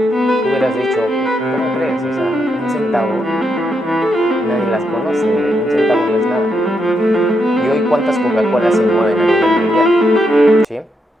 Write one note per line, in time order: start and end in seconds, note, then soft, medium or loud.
0.00 0.12 A3 medium
0.13 0.29 B3 medium
0.28 0.45 B4 medium
0.45 0.61 G4 medium
0.61 0.77 C4 soft
0.77 0.92 G4 medium
0.93 1.09 A4 soft
1.09 1.25 C4 soft
1.26 1.41 B4 medium
1.41 1.56 C3 medium
1.58 1.72 C4 soft
1.74 1.88 C3 soft
1.89 2.03 C4 soft
2.02 2.16 C3 soft
2.16 2.32 F4 soft
2.33 2.47 D4 soft
2.47 2.62 C4 soft
2.62 2.76 B3 medium
2.77 2.92 A3 soft
2.93 3.08 G3 soft
3.08 3.24 F3 soft
3.23 3.39 E3 medium
3.42 3.56 C4 soft
3.57 3.71 E3 soft
3.71 3.85 C4 soft
3.85 3.99 E3 medium
4.02 4.15 A4 soft
4.15 4.29 F4 medium
4.30 4.45 C4 soft
4.44 4.59 A3 soft
4.59 4.74 G3 soft
4.76 4.90 F3 soft
4.89 5.04 E3 soft
5.05 5.19 D3 medium
5.22 5.35 A3 medium
5.36 5.49 D3 medium
5.51 5.64 A3 soft
5.65 5.78 D3 medium
5.77 5.91 G4 medium
5.94 6.07 E4 medium
6.07 6.21 A3 medium
6.21 6.34 B3 medium
6.35 6.50 A3 soft
6.51 6.65 F3 medium
6.66 6.80 G3 medium
6.80 6.95 F3 medium
6.99 7.12 A3 medium
7.14 7.27 F3 medium
7.29 7.41 A3 medium
7.41 7.55 B3 medium
7.56 7.70 C4 medium
7.71 7.84 A3 medium
7.85 7.98 B3 medium
8.00 8.13 C4 medium
8.16 8.28 B3 medium
8.30 8.42 A3 medium
8.44 8.56 G3 medium
8.58 8.70 F3 medium
8.73 8.85 A3 medium
8.88 9.00 F3 medium
9.02 9.14 A3 medium
9.14 9.27 F3 medium
9.28 9.41 G4 medium
9.42 9.56 E4 medium
9.57 9.70 A3 medium
9.72 9.85 E4 medium
9.86 10.00 F4 medium
10.01 10.16 A3 medium
10.15 10.31 G4 medium
10.30 10.45 D3 medium
10.47 10.62 A3 medium